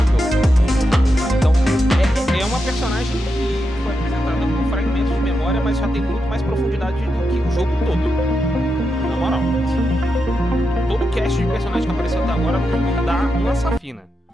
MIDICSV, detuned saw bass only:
0, 0, Header, 1, 2, 480
1, 0, Start_track
1, 0, Tempo, 491803
1, 425, Time_signature, 4, 2, 24, 8
1, 13444, End_track
2, 0, Start_track
2, 0, Title_t, "Detuned saw bass"
2, 0, Program_c, 0, 39
2, 67, Note_on_c, 0, 32, 81
2, 155, Note_off_c, 0, 32, 0
2, 308, Note_on_c, 0, 32, 80
2, 395, Note_off_c, 0, 32, 0
2, 548, Note_on_c, 0, 32, 76
2, 635, Note_off_c, 0, 32, 0
2, 666, Note_on_c, 0, 32, 93
2, 756, Note_off_c, 0, 32, 0
2, 788, Note_on_c, 0, 32, 79
2, 875, Note_off_c, 0, 32, 0
2, 1028, Note_on_c, 0, 32, 77
2, 1115, Note_off_c, 0, 32, 0
2, 1267, Note_on_c, 0, 32, 81
2, 1355, Note_off_c, 0, 32, 0
2, 1625, Note_on_c, 0, 44, 98
2, 1716, Note_off_c, 0, 44, 0
2, 1747, Note_on_c, 0, 32, 84
2, 1835, Note_off_c, 0, 32, 0
2, 1987, Note_on_c, 0, 32, 80
2, 2075, Note_off_c, 0, 32, 0
2, 2227, Note_on_c, 0, 39, 79
2, 2315, Note_off_c, 0, 39, 0
2, 2345, Note_on_c, 0, 34, 88
2, 6161, Note_off_c, 0, 34, 0
2, 6185, Note_on_c, 0, 36, 90
2, 10001, Note_off_c, 0, 36, 0
2, 10025, Note_on_c, 0, 34, 84
2, 13444, Note_off_c, 0, 34, 0
2, 13444, End_track
0, 0, End_of_file